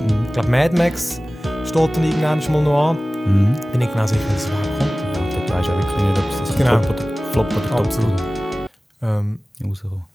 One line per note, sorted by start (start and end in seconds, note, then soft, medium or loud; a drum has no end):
0.00 1.44 B2 medium
0.00 0.47 E3 medium
0.00 0.76 B3 medium
0.00 1.44 B3 medium
0.00 0.43 D#4 medium
0.00 1.44 D#4 medium
0.00 0.11 E4 medium
0.00 1.46 E4 medium
0.00 1.46 G#4 loud
0.00 0.47 D#5 medium
0.09 0.33 B1 loud
0.09 0.77 D#4 medium
0.09 1.10 G#4 medium
0.09 kick medium
0.09 closed hi-hat medium
0.43 0.67 B1 medium
0.43 1.78 D#4 medium
0.43 kick medium
0.43 closed hi-hat medium
0.77 1.01 B1 loud
0.77 2.12 B3 medium
0.77 snare loud
0.77 closed hi-hat medium
1.10 1.35 A#1 medium
1.10 1.28 F#4 medium
1.10 closed hi-hat medium
1.28 1.51 G#4 medium
1.44 1.68 B1 loud
1.44 2.41 B2 medium
1.44 4.13 F#3 medium
1.44 1.90 B3 medium
1.44 1.90 D#4 medium
1.44 1.81 D#4 loud
1.44 1.90 F#4 medium
1.44 1.90 A4 medium
1.44 kick medium
1.44 closed hi-hat medium
1.77 2.14 B1 medium
1.77 2.46 D#4 medium
1.77 2.49 F#4 loud
1.77 closed hi-hat medium
1.94 2.71 B3 medium
1.94 2.71 D#4 medium
1.94 2.71 F#4 medium
1.94 2.71 A4 medium
1.94 closed hi-hat medium
2.11 3.45 B3 medium
2.11 snare medium
2.11 closed hi-hat medium
2.45 2.70 B1 loud
2.45 2.82 C#4 medium
2.45 3.13 D#4 medium
2.45 closed hi-hat medium
2.78 4.01 B3 medium
2.78 4.01 D#4 medium
2.78 3.81 D#4 medium
2.78 4.01 F#4 medium
2.78 3.79 A4 medium
2.78 4.01 G#5 medium
3.13 4.48 D#4 medium
3.47 4.21 B3 medium
3.81 4.50 C#4 medium
3.81 4.21 A4 medium
4.13 4.38 C#2 loud
4.13 5.11 C#3 medium
4.13 6.82 E3 medium
4.13 4.59 C#4 medium
4.13 4.59 D#4 medium
4.13 4.59 E4 medium
4.13 6.80 G#4 medium
4.13 4.60 G#4 medium
4.13 6.80 C#5 medium
4.13 8.67 C#6 medium
4.13 8.67 E6 medium
4.13 kick loud
4.13 closed hi-hat loud
4.13 crash medium
4.30 closed hi-hat medium
4.47 5.14 D#4 medium
4.47 5.18 D#4 medium
4.47 closed hi-hat medium
4.63 4.88 C#2 medium
4.63 5.10 E3 medium
4.63 5.10 C#4 medium
4.63 5.10 D#4 medium
4.63 5.10 G#4 medium
4.63 closed hi-hat medium
4.81 6.48 G#4 medium
4.81 snare loud
4.81 closed hi-hat medium
4.98 closed hi-hat soft
5.14 5.39 C#2 loud
5.14 6.22 E3 medium
5.14 6.21 C#4 medium
5.14 6.22 D#4 medium
5.14 5.81 D#4 medium
5.14 5.52 F#4 loud
5.14 6.22 B4 medium
5.14 closed hi-hat medium
5.31 closed hi-hat medium
5.48 5.73 C#2 loud
5.48 6.14 G#3 medium
5.48 6.52 G#4 loud
5.48 kick loud
5.48 closed hi-hat loud
5.66 closed hi-hat soft
5.82 6.07 C#2 loud
5.82 6.90 D#4 medium
5.82 kick medium
5.82 closed hi-hat medium
5.99 closed hi-hat soft
6.16 6.40 C#2 loud
6.16 6.90 G#3 medium
6.16 snare loud
6.16 closed hi-hat medium
6.32 6.78 E3 medium
6.32 6.78 C#4 medium
6.32 6.78 D#4 medium
6.32 6.79 B4 medium
6.32 closed hi-hat soft
6.49 6.74 C#2 medium
6.49 7.20 C#4 loud
6.49 6.90 G#4 medium
6.49 kick medium
6.49 open hi-hat medium
6.67 closed hi-hat medium
6.82 7.08 F#1 loud
6.82 8.67 E3 medium
6.82 7.29 C#4 medium
6.82 7.29 E4 medium
6.82 7.29 F#4 medium
6.82 8.67 A4 medium
6.82 7.29 A4 medium
6.82 8.67 F#5 medium
6.82 kick loud
6.82 closed hi-hat loud
7.00 closed hi-hat medium
7.16 7.83 C#4 medium
7.16 7.87 D#4 loud
7.16 closed hi-hat medium
7.33 7.58 F#1 medium
7.33 7.80 E3 medium
7.33 7.79 C#4 medium
7.33 7.80 F#4 medium
7.33 7.80 A4 medium
7.33 kick medium
7.33 closed hi-hat medium
7.50 8.67 A4 medium
7.50 snare loud
7.50 closed hi-hat medium
7.68 closed hi-hat soft
7.84 8.09 F#1 loud
7.84 8.67 C#4 medium
7.84 8.51 C#4 medium
7.84 8.67 E4 medium
7.84 8.21 E4 medium
7.84 8.67 F#4 medium
7.84 8.67 A4 medium
7.84 kick medium
7.84 closed hi-hat medium
8.01 closed hi-hat medium
8.18 8.42 F#1 loud
8.18 8.67 A3 medium
8.18 8.67 F#4 loud
8.18 closed hi-hat medium
8.35 closed hi-hat soft
8.52 8.67 F#1 loud
8.52 8.67 C#4 medium
8.52 closed hi-hat medium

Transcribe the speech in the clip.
Mhm. Ich glaube, Mad Max steht dann irgendwann mal noch an. Mhm. Bin nicht genau sicher, wenn es überhaupt kommt. Ja, und dort weisst du auch wirklich nicht, ob es das Genau. Flop oder, Flop oder Top Absolut. oder Ähm,